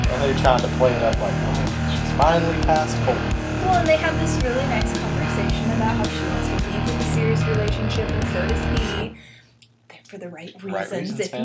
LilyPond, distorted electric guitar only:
\new Staff \with { instrumentName = "Distorted electric guitar" } { \clef bass \time 4/4 \key ees \major \tempo 4 = 110 <ees, bes, ees>4. <ees, bes, ees>4. <ees, bes, ees>4 | <ees, bes, ees>4. <ees, bes, ees>4. <ees, bes, ees>4 | <ees, bes, ees>4. <ees, bes, ees>4. <ees, bes, ees>4 | <ees, bes, ees>4. <ees, bes, ees>4. <ees, bes, ees>4 |
<ees, bes, ees>8 r2. r8 | }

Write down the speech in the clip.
and they're trying to play it up like, "Oh, she's finally past Colton." Well, and they have this really nice conversation about how she wants to leave with a serious relationship, and so does he. For the right reasons, right reasons, if man.